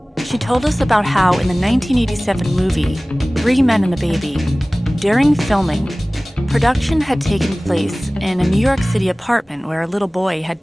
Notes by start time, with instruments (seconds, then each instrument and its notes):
0.17 snare
0.30 high tom
0.41 mid tom
0.55 floor tom
0.66 fingered electric bass A#1, kick, closed hi-hat
0.80 clean electric guitar D#3, kick
0.91 closed hi-hat
1.05 clean electric guitar C#3, closed hi-hat
1.17 fingered electric bass A#1, clean electric guitar D#3, closed hi-hat
1.31 snare
1.43 clean electric guitar F3, kick, open hi-hat
1.57 fingered electric bass C#2
1.67 clean electric guitar G3, closed hi-hat
1.82 clean electric guitar F3
1.93 fingered electric bass G#1, closed hi-hat
2.08 clean electric guitar G#3, closed hi-hat
2.19 closed hi-hat
2.33 fingered electric bass A#1, clean electric guitar F3
2.44 clean electric guitar C#3, open hi-hat
2.58 kick, closed hi-hat
2.70 fingered electric bass D#2, kick, closed hi-hat
2.84 clean electric guitar D#3, kick
2.95 snare, closed hi-hat
3.11 clean electric guitar C#3
3.20 fingered electric bass D#2, clean electric guitar D#3, kick, closed hi-hat
3.36 snare
3.46 clean electric guitar F3, snare, closed hi-hat
3.59 fingered electric bass G2
3.71 clean electric guitar G3, closed hi-hat
3.86 clean electric guitar F3
3.96 fingered electric bass C#2, closed hi-hat
4.10 clean electric guitar G3, snare
4.22 closed hi-hat
4.35 fingered electric bass D#2, clean electric guitar D#3, snare
4.47 clean electric guitar C#3, closed hi-hat
4.61 kick, closed hi-hat
4.72 fingered electric bass A#1, kick, closed hi-hat
4.86 clean electric guitar D#3, kick
4.98 closed hi-hat
5.12 clean electric guitar C#3, closed hi-hat
5.23 fingered electric bass A#1, clean electric guitar D#3, closed hi-hat
5.39 snare
5.48 clean electric guitar F3, kick, open hi-hat
5.62 fingered electric bass C#2
5.73 clean electric guitar G3, closed hi-hat
5.87 clean electric guitar F3, snare
5.99 fingered electric bass G#1, closed hi-hat
6.13 snare, closed hi-hat
6.25 closed hi-hat
6.37 fingered electric bass C#2, clean electric guitar F3
6.50 clean electric guitar C#3, open hi-hat
6.63 kick, closed hi-hat
6.75 fingered electric bass D#2, kick, closed hi-hat
6.89 clean electric guitar D#3, kick
7.00 closed hi-hat
7.13 clean electric guitar C#3
7.26 fingered electric bass D#2, clean electric guitar D#3, kick, closed hi-hat
7.41 snare
7.52 clean electric guitar F3, closed hi-hat
7.66 fingered electric bass G2
7.77 clean electric guitar G3, closed hi-hat
7.89 clean electric guitar F3, snare
8.02 fingered electric bass C#2, closed hi-hat
8.16 clean electric guitar G3
8.27 closed hi-hat
8.40 fingered electric bass D#2, clean electric guitar D#3, snare
8.52 clean electric guitar C#3, closed hi-hat
8.66 kick, closed hi-hat
8.78 fingered electric bass A#1, clean electric guitar A#2, kick, crash